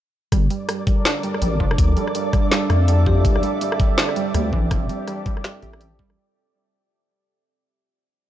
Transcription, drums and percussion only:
0.32 kick, cross-stick, closed hi-hat
0.50 closed hi-hat
0.69 cross-stick, closed hi-hat
0.87 kick, closed hi-hat
1.05 cross-stick, snare, closed hi-hat
1.23 closed hi-hat
1.34 cross-stick
1.42 closed hi-hat
1.60 kick
1.71 cross-stick
1.78 kick, closed hi-hat
1.97 closed hi-hat
2.08 cross-stick
2.15 closed hi-hat
2.33 kick, cross-stick, closed hi-hat
2.52 snare, closed hi-hat
2.70 cross-stick, closed hi-hat
2.88 closed hi-hat
3.06 kick
3.25 kick, closed hi-hat
3.36 cross-stick
3.43 closed hi-hat
3.61 closed hi-hat
3.72 cross-stick
3.80 kick, closed hi-hat
3.98 snare, closed hi-hat
4.09 cross-stick
4.16 closed hi-hat
4.34 cross-stick, closed hi-hat
4.53 kick
4.71 kick, cross-stick, closed hi-hat
4.89 closed hi-hat
5.08 cross-stick, closed hi-hat
5.26 kick, closed hi-hat
5.37 cross-stick
5.44 snare, closed hi-hat
5.62 closed hi-hat
5.73 cross-stick
5.81 closed hi-hat
5.99 kick
6.10 cross-stick

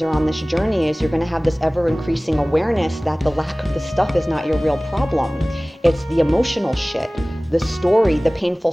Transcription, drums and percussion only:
0.13 kick, closed hi-hat
0.38 closed hi-hat
0.57 kick, cross-stick, closed hi-hat
0.82 closed hi-hat
1.00 kick, closed hi-hat
1.44 kick, high tom
1.88 mid tom
2.14 mid tom
2.32 kick, mid tom
2.76 floor tom
3.02 floor tom
3.21 kick, crash
3.47 closed hi-hat
3.65 kick, closed hi-hat
4.09 kick, cross-stick, closed hi-hat
4.35 closed hi-hat
4.53 kick, open hi-hat
4.97 kick, cross-stick, closed hi-hat
5.24 closed hi-hat
5.41 kick, closed hi-hat
5.67 closed hi-hat
5.85 kick, cross-stick, closed hi-hat
6.11 closed hi-hat
6.29 kick, open hi-hat
6.73 kick, closed hi-hat
7.00 closed hi-hat
7.18 kick, closed hi-hat
7.43 closed hi-hat
7.62 kick, cross-stick, closed hi-hat
7.87 closed hi-hat
8.05 kick, open hi-hat

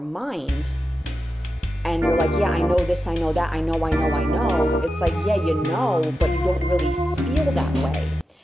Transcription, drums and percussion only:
0.48 kick, ride
1.06 hi-hat pedal, ride
1.45 ride
1.63 kick, ride
2.20 hi-hat pedal, ride
2.78 kick, ride
3.16 ride
3.35 hi-hat pedal
3.73 ride
3.92 kick, ride
4.49 hi-hat pedal, ride
5.07 kick, ride
5.65 hi-hat pedal, ride
6.03 ride
6.21 kick, ride
6.79 hi-hat pedal, ride
7.18 ride
7.36 kick, ride
7.56 snare
7.74 snare
7.94 hi-hat pedal, ride

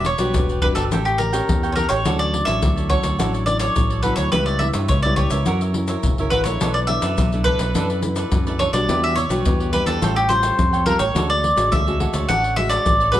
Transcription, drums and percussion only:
0.05 pandeiro
0.18 pandeiro, shaker
0.34 pandeiro, shaker, surdo
0.49 pandeiro, shaker
0.62 pandeiro, surdo
0.76 pandeiro, shaker
0.92 pandeiro, shaker, surdo
1.07 pandeiro, shaker
1.20 pandeiro
1.33 pandeiro, shaker
1.49 pandeiro, shaker, surdo
1.64 pandeiro, shaker
1.77 pandeiro
1.89 pandeiro, shaker
2.05 pandeiro, shaker, surdo
2.20 pandeiro, shaker
2.34 pandeiro
2.47 pandeiro, shaker
2.62 pandeiro, shaker, surdo
2.77 pandeiro, shaker
2.90 pandeiro, surdo
3.03 pandeiro, shaker
3.20 pandeiro, shaker, surdo
3.34 pandeiro, shaker
3.47 pandeiro, shaker
3.60 pandeiro, shaker
3.76 pandeiro, shaker, surdo
3.90 pandeiro, shaker
4.03 pandeiro
4.17 pandeiro, shaker
4.33 pandeiro, shaker, surdo
4.47 pandeiro, shaker
4.60 pandeiro
4.74 pandeiro, shaker
4.89 pandeiro, shaker, surdo
5.04 pandeiro, shaker
5.17 pandeiro, surdo
5.30 pandeiro, shaker
5.46 pandeiro, shaker, surdo
5.61 pandeiro, shaker
5.74 pandeiro
5.88 pandeiro, shaker
6.03 pandeiro, shaker, surdo
6.18 pandeiro, shaker
6.31 pandeiro
6.45 pandeiro, shaker
6.61 pandeiro, shaker, surdo
6.76 pandeiro, shaker
6.89 pandeiro
7.02 pandeiro, shaker
7.18 pandeiro, shaker, surdo
7.32 pandeiro, shaker
7.45 pandeiro, surdo
7.59 pandeiro, shaker
7.75 pandeiro, shaker, surdo
7.90 pandeiro, shaker
8.02 pandeiro, shaker
8.16 pandeiro, shaker
8.32 pandeiro, shaker, surdo
8.47 pandeiro, shaker
8.60 pandeiro
8.73 pandeiro, shaker
8.89 pandeiro, shaker, surdo
9.04 pandeiro, shaker
9.17 pandeiro, shaker
9.30 pandeiro, shaker
9.45 pandeiro, shaker, surdo
9.60 pandeiro, shaker
9.73 pandeiro
9.87 pandeiro, shaker
10.02 pandeiro, shaker, surdo
10.17 pandeiro, shaker
10.30 pandeiro, shaker
10.43 pandeiro, shaker
10.59 pandeiro, shaker, surdo
10.74 pandeiro, shaker
10.86 pandeiro
11.00 pandeiro, shaker
11.16 pandeiro, shaker, surdo
11.30 pandeiro, shaker
11.44 pandeiro
11.57 pandeiro, shaker
11.72 pandeiro, shaker, surdo
11.88 pandeiro, shaker
12.00 pandeiro, surdo
12.14 pandeiro, shaker
12.29 pandeiro, shaker, surdo
12.44 pandeiro, shaker
12.57 pandeiro
12.70 pandeiro, shaker
12.86 pandeiro, shaker, surdo
13.01 pandeiro, shaker
13.14 pandeiro, shaker

